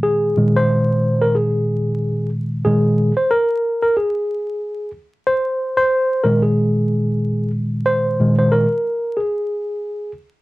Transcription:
X:1
M:4/4
L:1/16
Q:"Swing 16ths" 1/4=92
K:Cm
V:1 name="Tine electric piano"
A3 c4 B A6 z2 | A3 c B3 B A6 z2 | c3 c3 B A6- A z2 | c3 c B4 A6 z2 |]
V:2 name="Tine electric piano" clef=bass
[B,,E,A,]2 [B,,E,A,]12- [B,,E,A,]2 | [B,,E,A,]2 z12 z2 | z6 [B,,E,A,]8- [B,,E,A,]2- | [B,,E,A,]2 [B,,E,A,]2 z12 |]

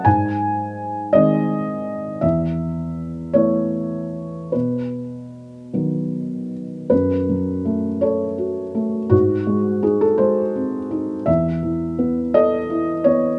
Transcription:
X:1
M:6/8
L:1/16
Q:3/8=55
K:F#dor
V:1 name="Felt piano"
g6 d6 | e6 c6 | B8- B2 z2 | B6 c6 |
F4 G A ^B6 | e6 d4 c2 |]
V:2 name="Felt piano" clef=bass
G,,6 [D,G,^B,]6 | E,,6 [E,A,B,]6 | B,,6 [D,F,B,]6 | F,,2 F,2 A,2 A2 F2 A,2 |
G,,2 G,2 D2 G,2 ^B,2 D2 | E,,2 E,2 B,2 A2 E2 B,2 |]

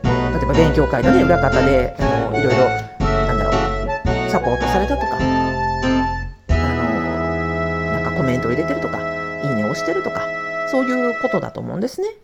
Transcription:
X:1
M:4/4
L:1/8
Q:"Swing" 1/4=99
K:E
V:1 name="Accordion"
B2 B2 =f3 z | g f2 z e3 a | f g2 a4 z | e8- |
e8 |]
V:2 name="Steel-string acoustic guitar"
[B,,F,A,DF] z [B,,F,A,DF] z [=F,=C_EA] z [F,CEA] z | [C,E,A,CF] z [C,E,A,CF] z [C,E,A,CF] z [C,E,A,CF] z | [B,,F,A,DF] z [B,,F,A,DF] z [=F,=C_EA] z [F,CEA] z | [E,B,G]8- |
[E,B,G]8 |]
V:3 name="Bassoon" clef=bass
D,,2 D,,2 A,,3 z | C, A,,2 z A,,3 C, | A,, B,,2 =C,4 z | G,,8- |
G,,8 |]
V:4 name="Upright bass" clef=bass
B,,,4 =F,,,4 | A,,,4 F,,,4 | B,,,4 =F,,,4 | E,,8- |
E,,8 |]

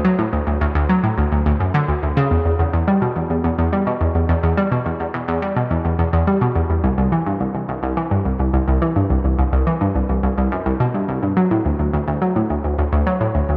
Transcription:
X:1
M:4/4
L:1/16
Q:1/4=106
K:Dlyd
V:1 name="Synth arpeggio sound" clef=bass
F, A,, D,, D,, D,, D,, F, A,, D,, D,, D,, F,, D, D,, D,, C, | [K:Em] E,, E,, E,, E,, G, B,, E,, E,, E,, E,, G, B,, E,, E,, E,, E,, | G, B,, E,, E,, E,, E,, G, B,, E,, E,, E,, E,, G, B,, E,, E,, | C,, C,, E, G,, C,, C,, C,, C,, E, G,, C,, C,, C,, C,, E, G,, |
C,, C,, C,, C,, E, G,, C,, C,, C,, C,, F,, C,, B,, G,, C,, G,, | F, A,, D,, D,, D,, D,, F, A,, D,, D,, D,, D,, F, A,, D,, D,, |]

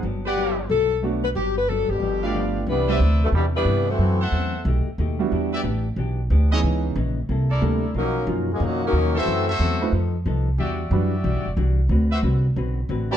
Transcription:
X:1
M:4/4
L:1/8
Q:"Swing" 1/4=182
K:G
V:1 name="Trumpet section"
z [GBdf]3 z4 | z4 z [GBd=f]3 | z [Bcde]3 z4 | z [Acef]3 z4 |
z [GBde] z4 z [EB^c_e] | z4 z [EA_Bd]3 | z6 z [FAce]- | [FAce] [FAce]3 z4 |
[FGde]4- [FGde] z3 | z [FBce] z4 z [GBda] |]
V:2 name="Saxophone section"
z G2 z A2 z B | G B A G4 z | [G,DEB]2 z [F,B,DA] [E,B,DG] [G,DEB]2 [A,EFc]- | [A,EFc] z6 z |
z8 | z8 | [F,^C^D^A]2 z [^E,^A,C_A] [^D,^A,CF] [F,CD^A]2 [=A,=EF=c]- | [A,EFc] z6 z |
z8 | z8 |]
V:3 name="Upright piano"
z6 [A,B,DF] z | z4 z [A,B,D=F]3 | z [G,B,CDE] z6 | z6 z [G,B,DEF]- |
[G,B,DEF]2 z4 z [E,B,^C_E_A]- | [E,B,^C_E_A]2 z4 [G,_B,D=E=A] z | z2 [F,^C^D^E^A] z4 z | z3 [A,C_E=FB] z4 |
z2 [G,DEFB] z4 z | z6 z [A,DFGB] |]
V:4 name="Hollow-body jazz guitar"
[G,,F,B,D] z [G,,F,B,D] z [G,,F,B,D] z [G,,F,B,D] z | [G,,F,B,D] z [G,,F,B,D] z [G,,=F,B,D] z [G,,F,B,D] z | [C,E,B,D] z [C,E,B,D] z [C,E,B,D] z [C,E,B,D] z | [F,,E,A,C] z [F,,E,A,C] z [B,,A,^DG] z [B,,A,DG] z |
[E,B,DG] z [E,B,DG] z [E,B,DG] z [E,B,DG] z | [^C,E,B,^D] z [C,E,B,D] z [=C,_B,EA] z [C,B,EA] z | [B,,^E,^A,^D] z [B,,E,A,D] z [B,,E,A,D] z [B,,E,A,D] z | [F,,E,A,C] z [F,,E,A,C] z [=F,B,_EA] z [F,B,EA] z |
[E,G,DF] z [E,G,DF] z [E,G,DF] z [E,G,DF] z | [D,CFB] z [D,CFB] z [D,CFB] z [D,CFB] z |]
V:5 name="Trombone section" clef=bass
z8 | z3 [B,,D,G,]4 z | [E,G,B,]2 z A, [B,,E,G,] [E,G,B,]2 [E,A,C]- | [E,A,C] z6 z |
z8 | z8 | [^D,F,^A,]2 z _A, [^A,,D,F,] [D,F,^A,]2 [E,=A,C]- | [E,A,C] z6 z |
z8 | z8 |]
V:6 name="Upright bass" clef=bass
G,,,4 B,,,4 | G,,,3 _A,,, G,,,4 | C,,2 D,,2 E,,2 G,,2 | F,,2 E,,2 B,,, z ^D,,2 |
E,,2 A,,,2 B,,,2 D,,2 | ^C,,2 _B,,,2 =C,,2 D,,2 | B,,,2 F,,2 ^E,,2 ^D,,2 | F,,2 E,,2 =F,,2 C,,2 |
E,,2 F,,2 (3B,,, G,,, E,,, C,,2 | D,,2 C,,2 B,,,2 A,,,2 |]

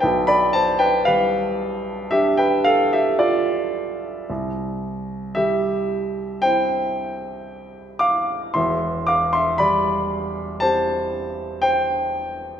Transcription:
X:1
M:4/4
L:1/16
Q:1/4=57
K:C
V:1 name="Grand piano"
[Bg] [db] [ca] [Bg] [Bf]4 [Ge] [Bg] [Af] [Ge] [Fd]4 | z4 [Ge]4 [cg]6 [fd']2 | [ec']2 [fd'] [ec'] [db]4 [ca]4 [cg]4 |]
V:2 name="Grand piano" clef=bass
B,,,4 G,4 D8 | C,,4 G,4 [CE]8 | [E,,,E,,]4 G,4 [CG]8 |]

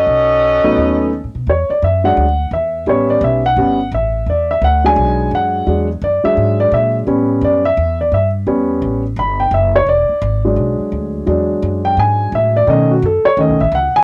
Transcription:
X:1
M:4/4
L:1/8
Q:"Swing" 1/4=171
K:Emix
V:1 name="Saxophone section"
[CFA^d]6- [CFAd] z | z8 | z8 | z8 |
z8 | z8 | z8 | z8 |
z8 | z8 |]
V:2 name="Upright piano"
z3 [F,A,B,C^D]3 z2 | c d e f3 e2 | c d e f3 e2 | d e f g3 f2- |
f z d e2 d e z | z2 d e2 d e z | z4 b =g e c | d3 z4 z |
z3 =g ^g2 e d | ^d F A c d e f g |]
V:3 name="Upright piano" clef=bass
z8 | z3 [F,G,D] z4 | [=G,B,C]3 z [G,B,C] z3 | z3 [F,G,D]4- [F,G,D] |
[F,G,D] z2 [F,G,D]4- [F,G,D] | [=G,B,C]3 z4 z | [=G,B,C]3 z4 z | z3 [F,G,D]4- [F,G,D] |
[F,G,D]8 | [^D,A,C] z3 [D,A,C] z3 |]
V:4 name="Upright bass" clef=bass
B,,,3 A,,, ^D,,2- (3D,, A,, B,, | E,, z F,,2 D,,2 E,,2 | A,,,2 B,,,2 =G,,,2 A,,,2 | E,,2 D,,2 B,,,2 F,,2 |
E,,2 F,, z G,,2 ^A,,2 | A,,2 F,,2 E,,2 =G,,2 | E,,2 A,,,2 =G,,,2 F,,,2 | E,,, z G,,,2 B,,, z D,,2 |
E,,2 F,,2 G,,2 A,,2 | B,,2 F,, z (3^D,, B,,, A,,, C,, z |]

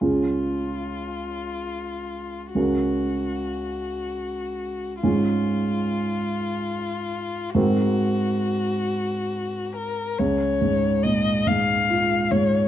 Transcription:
X:1
M:6/8
L:1/8
Q:3/8=47
K:Db
V:1 name="Violin"
F6 | G6 | F6 | G4- G B |
d2 e f2 d |]
V:2 name="Grand piano"
[D,,DFA]6 | [D,,DGB]6 | [A,,DFA]6 | [A,,CGB]6 |
D,, A,, B,, A,, F A,, |]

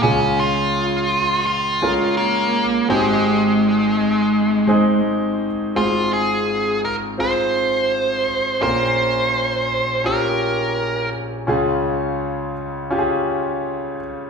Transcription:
X:1
M:4/4
L:1/8
Q:1/4=84
K:Ab
V:1 name="Lead electric guitar"
D F3 F2 B,2 | A,6 z2 | F A2 B c4 | c4 B3 z |
z8 |]
V:2 name="Grand piano"
[A,DFA]3 z2 [A,DFB]2 z | [A,CEG]3 z2 [A,CEA]2 z | [CFA]3 z [CFA]3 z | [DFB]3 z [DFG]3 z |
[DFA]3 z [DFGA]3 z |]
V:3 name="Grand piano" clef=bass
[D,,D,]8 | [A,,,A,,]8 | [A,,,A,,]8 | [B,,,B,,]8 |
[D,,D,]8 |]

